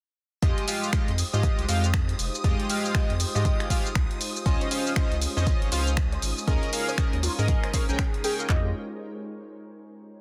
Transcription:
0.42 F2 G#3 D#4 F4 G4 C5 D#5 D#6, kick, closed hi-hat, shaker
0.58 closed hi-hat
0.67 G#3 F4 G4 F5, open hi-hat, shaker
0.84 shaker
0.93 D#5, finger snap, kick, closed hi-hat, shaker
1.08 F2, closed hi-hat
1.18 open hi-hat, shaker
1.33 G#2 G#3 F4 G4 D#5, shaker
1.43 kick, closed hi-hat, shaker
1.59 C2, closed hi-hat
1.68 F2 G#3 F4 G4 F5, open hi-hat, shaker
1.84 closed hi-hat, shaker
1.94 finger snap, kick, closed hi-hat, shaker
2.09 closed hi-hat
2.19 F1, open hi-hat, shaker
2.35 shaker
2.44 F2 G#3 F4 G4 D#5, kick, closed hi-hat, shaker
2.60 closed hi-hat
2.69 G#3 F4 G4 F5, open hi-hat, shaker
2.85 shaker
2.94 G#3 F4 G4 D#5, finger snap, kick, closed hi-hat, shaker
3.10 F2, closed hi-hat
3.20 open hi-hat, shaker
3.35 G#2 G#3 F4 G4 D#5, shaker
3.45 kick, closed hi-hat, shaker
3.60 finger snap, closed hi-hat
3.70 G#3 F4 G4 F5, kick, open hi-hat, shaker
3.86 closed hi-hat, shaker
3.95 C2, finger snap, kick, closed hi-hat, shaker
4.11 closed hi-hat
4.21 open hi-hat, shaker
4.36 shaker
4.46 C#2 C#4 F4 C5 D#5, kick, closed hi-hat, shaker
4.61 C5, closed hi-hat
4.71 C#4 F4 C5 F5, open hi-hat, shaker
4.87 shaker
4.96 C#4 F4 C5 D#5, finger snap, kick, closed hi-hat, shaker
5.12 C#2, closed hi-hat
5.22 open hi-hat, shaker
5.37 F2 C#4 F4 C5 D#5, shaker
5.47 kick, closed hi-hat, shaker
5.62 G#1, closed hi-hat
5.72 C#2 C#4 F4 C5 F5, open hi-hat, shaker
5.87 closed hi-hat, shaker
5.97 finger snap, kick, closed hi-hat, shaker
6.12 C5, closed hi-hat
6.22 G#1, open hi-hat, shaker
6.38 shaker
6.47 D#2 C#4 F4 G#4 A#4 C#5 D#5, kick, closed hi-hat, shaker
6.63 closed hi-hat
6.73 C#4 G#4 A#4 F5, open hi-hat, shaker
6.88 C5, shaker
6.98 C#4 G#4 A#4 D#5, finger snap, kick, closed hi-hat, shaker
7.13 D#2, closed hi-hat
7.23 F4, open hi-hat, shaker
7.38 G#2 C#4 G#4 A#4 D#5, shaker
7.48 kick, closed hi-hat, shaker
7.64 C5, finger snap, closed hi-hat
7.73 C#4 G#4 A#4 C5 F5, kick, open hi-hat, shaker
7.89 A#1 C#4 G#4 A#4 G5, closed hi-hat, shaker
7.99 G#4, finger snap, kick, closed hi-hat, shaker
8.14 closed hi-hat
8.24 C#4 G#4 A#4 G5, open hi-hat, shaker
8.39 F4, closed hi-hat, shaker
8.49 F2 G#3 F4 G4 D#5, kick, clap

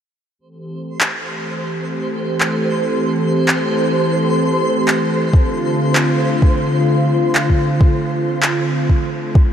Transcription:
0.39 E3 A3 C4 G4 A4 C5
1.01 clap
2.40 clap
3.48 clap
4.88 clap
5.33 D3 F4, kick
5.95 clap
6.42 kick
7.35 clap
7.50 kick
7.81 kick
8.43 clap
8.90 kick
9.35 kick

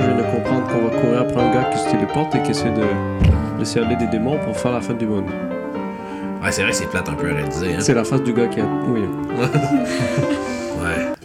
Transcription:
Already playing: F5
0.00 G#2 G#4
0.22 G4 D#5
0.45 C3 D#4 C5
0.68 F4 D5
0.92 D3 G#4 D#5
1.39 D#3 C5 G5
1.62 A4 F5
1.85 D#4 G4 D#5
2.09 A#4 G5
2.32 D3 A4 F#5
2.57 F#4 D5
2.81 G2 G4 C5
3.32 A2 D4 A#4
3.82 F2 F5
4.08 D#5
4.32 G3 D5
4.45 A#3
4.56 G3 C5
4.69 D4
4.80 G3 D5
4.93 A#3
5.05 G3
5.17 D4
5.27 F#3 D5
5.40 C4
5.51 A3 C5
5.64 D4
5.75 G3 A#4
5.88 A#3
5.99 G3
6.11 D4
6.23 G3
6.35 A#3
6.46 G3 C5
6.60 D4
6.70 G3 C5
6.84 A#3
6.94 G3 A#4
7.08 D4
7.18 D3 A4
7.31 D4
7.42 A3 G4
7.55 F4
7.66 D3 A4
7.78 D4
7.90 A3
8.03 F4
8.13 C#3 A4
8.26 A3
8.36 G3 G4
8.48 E4
8.59 D3 F#4
8.72 D4
8.83 A3
8.95 F4
9.07 D3
9.18 D4
9.29 A3 G4
9.42 F4
9.53 D3 F5
9.65 D4
9.76 A3 D#5
9.89 F4
10.00 B3 D5
10.12 F4
10.23 D4 C5
10.36 G4
10.46 B3 D5
10.59 F4
10.71 D4
10.83 G4
10.93 C4 D5
11.06 D#4

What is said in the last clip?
je viens de comprendre qu'on va courir après un gars qui se téléporte et qui essaie de laisser aller des démons pour faire la fin du monde. Ouais, c'est vrai que c'est plate un peu à réaliser, hein. C'est la face du gars qui a. Oui. Ouais.